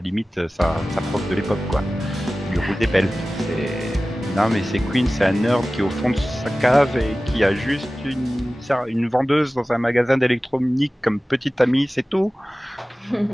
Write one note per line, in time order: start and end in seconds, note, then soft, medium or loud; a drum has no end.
0.61 0.83 G1 medium
0.61 1.45 G2 medium
0.61 1.16 D3 medium
0.61 1.44 G3 medium
0.61 1.17 G3 medium
0.61 1.19 B3 medium
0.61 1.19 D4 loud
0.61 kick loud
0.61 closed hi-hat medium
0.76 snare soft
0.90 1.11 D2 medium
0.90 1.99 B4 medium
0.90 closed hi-hat medium
1.03 closed hi-hat medium
1.16 1.40 G1 medium
1.16 1.72 D3 medium
1.16 1.72 G3 medium
1.16 1.73 B3 medium
1.16 2.56 D4 medium
1.16 1.73 D4 medium
1.16 snare loud
1.16 closed hi-hat medium
1.21 1.51 A4 medium
1.44 1.67 G1 medium
1.44 2.83 G3 medium
1.44 closed hi-hat medium
1.49 1.76 B4 medium
1.71 1.94 G1 medium
1.71 2.56 G2 medium
1.71 2.26 D3 medium
1.71 2.27 G3 medium
1.71 2.29 B3 medium
1.71 2.29 D4 medium
1.71 2.28 G4 medium
1.71 2.29 D5 loud
1.71 kick loud
1.71 closed hi-hat medium
1.99 2.22 D2 medium
1.99 2.26 G2 medium
1.99 2.27 D3 medium
1.99 2.26 G3 medium
1.99 2.87 B4 medium
1.99 closed hi-hat medium
2.14 closed hi-hat medium
2.27 2.71 G1 medium
2.27 2.82 G2 medium
2.27 2.82 D3 medium
2.27 2.82 G3 medium
2.27 2.84 B3 medium
2.27 2.83 D4 medium
2.27 2.84 G4 medium
2.27 2.88 D5 loud
2.27 snare loud
2.27 closed hi-hat medium
2.55 2.84 D4 medium
2.55 kick medium
2.55 closed hi-hat medium
2.83 3.05 A1 medium
2.83 3.67 A2 medium
2.83 3.38 E3 medium
2.83 3.67 A3 medium
2.83 3.40 A3 medium
2.83 3.40 C4 loud
2.83 3.41 E4 medium
2.83 3.42 C5 loud
2.83 kick loud
2.83 closed hi-hat medium
2.98 snare soft
3.11 3.33 A1 medium
3.11 4.22 B4 medium
3.11 closed hi-hat medium
3.26 closed hi-hat medium
3.39 3.61 A1 medium
3.39 3.94 E3 medium
3.39 3.95 A3 medium
3.39 4.78 C4 medium
3.39 3.95 C4 medium
3.39 3.96 E4 medium
3.39 4.78 B4 medium
3.39 snare loud
3.39 closed hi-hat medium
3.67 3.89 A1 medium
3.67 5.06 A3 medium
3.67 closed hi-hat medium
3.80 closed hi-hat medium
3.94 4.16 A1 medium
3.94 4.77 A2 medium
3.94 4.48 E3 medium
3.94 4.50 A3 medium
3.94 4.50 C4 medium
3.94 4.49 E4 medium
3.94 4.51 E4 loud
3.94 kick loud
3.94 closed hi-hat medium
4.22 4.43 G2 medium
4.22 4.49 A2 medium
4.22 4.49 E3 medium
4.22 4.52 A3 medium
4.22 5.09 B4 medium
4.22 closed hi-hat medium
4.37 closed hi-hat medium
4.49 4.92 G2 medium
4.49 5.04 A2 medium
4.49 5.03 E3 medium
4.49 5.05 A3 medium
4.49 5.05 C4 medium
4.49 5.06 E4 medium
4.49 5.05 E4 medium
4.49 snare loud
4.49 closed hi-hat medium
4.78 5.06 C4 medium
4.78 kick medium
4.78 closed hi-hat medium
4.93 closed hi-hat medium
5.04 5.27 D2 medium
5.04 5.61 D3 medium
5.04 5.61 A3 loud
5.04 5.89 A3 medium
5.04 5.62 D4 loud
5.04 5.63 F#4 loud
5.04 kick loud
5.04 closed hi-hat medium
5.21 snare soft
5.32 5.54 A2 medium
5.32 6.46 B4 medium
5.32 closed hi-hat medium
5.48 closed hi-hat medium
5.61 5.82 D2 medium
5.61 6.15 D3 medium
5.61 6.16 A3 medium
5.61 7.00 D4 medium
5.61 6.17 D4 medium
5.61 6.18 F#4 medium
5.61 5.91 A4 medium
5.61 snare loud
5.61 closed hi-hat medium
5.88 6.09 D2 medium
5.88 7.29 A3 medium
5.88 6.18 B4 medium
5.88 closed hi-hat medium
6.16 6.38 D2 medium
6.16 6.71 D3 medium
6.16 6.72 A3 medium
6.16 6.73 D4 medium
6.16 6.72 F#4 medium
6.16 6.74 F#4 medium
6.16 7.01 E5 loud
6.16 kick loud
6.16 closed hi-hat medium
6.44 6.65 A2 medium
6.44 6.71 D3 medium
6.44 6.72 A3 medium
6.44 6.73 D4 medium
6.44 7.55 B4 medium
6.44 closed hi-hat medium
6.60 closed hi-hat medium
6.72 7.14 D2 medium
6.72 7.27 D3 medium
6.72 7.27 A3 medium
6.72 7.28 D4 medium
6.72 8.11 F#4 medium
6.72 7.29 F#4 medium
6.72 snare loud
6.72 closed hi-hat medium
7.00 7.83 D4 medium
7.00 8.94 D5 loud
7.00 kick medium
7.00 closed hi-hat medium
7.28 7.49 D2 medium
7.28 7.82 D3 loud
7.28 7.83 A3 medium
7.28 8.11 A3 medium
7.28 7.84 D4 loud
7.28 7.84 F#4 loud
7.28 kick loud
7.28 closed hi-hat medium
7.43 snare soft
7.55 7.76 D2 medium
7.55 8.67 B4 medium
7.55 closed hi-hat medium
7.69 closed hi-hat medium
7.83 8.06 D2 medium
7.83 8.38 D3 medium
7.83 8.39 A3 medium
7.83 9.23 D4 medium
7.83 8.40 D4 medium
7.83 8.40 F#4 medium
7.83 snare loud
7.83 closed hi-hat medium
8.11 8.32 D2 medium
8.11 9.51 A3 medium
8.11 closed hi-hat medium
8.25 closed hi-hat medium
8.38 8.60 D2 medium
8.38 8.93 D3 medium
8.38 8.94 A3 medium
8.38 8.95 D4 medium
8.38 8.94 F#4 medium
8.38 8.96 F#4 medium
8.38 kick loud
8.38 closed hi-hat medium
8.65 8.88 C3 medium
8.65 8.93 D3 medium
8.65 8.93 A3 medium
8.65 8.92 D4 medium
8.65 9.51 B4 medium
8.65 closed hi-hat medium
8.80 closed hi-hat medium
8.94 9.37 C3 medium
8.94 9.48 D3 medium
8.94 9.49 A3 medium
8.94 9.49 D4 medium
8.94 9.50 F#4 medium
8.94 snare loud
8.94 closed hi-hat medium
9.22 9.51 D4 medium
9.22 kick medium
9.22 closed hi-hat medium
9.36 closed hi-hat medium